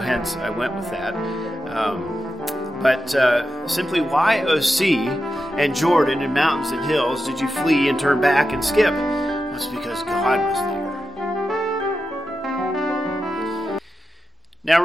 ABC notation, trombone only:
X:1
M:4/4
L:1/8
Q:1/4=191
K:Gmix
V:1 name="Trombone"
F, E,3 G, F,2 E,- | E,2 D,2 E,2 E, D,- | D, C,2 B,,2 D,2 E,- | E,4 z2 E, C |
D E2 D B, D2 E- | E6- E C | D E2 D ^F E2 D- | D4- D z2 E |
F G2 F D z2 F | G A2 G E z2 C- | C D3 E3 D |]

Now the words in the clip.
hence I went with that. Um, but uh, simply, why, O sea and Jordan and mountains and hills, did you flee and turn back and skip? Well, it's because God was there. Now,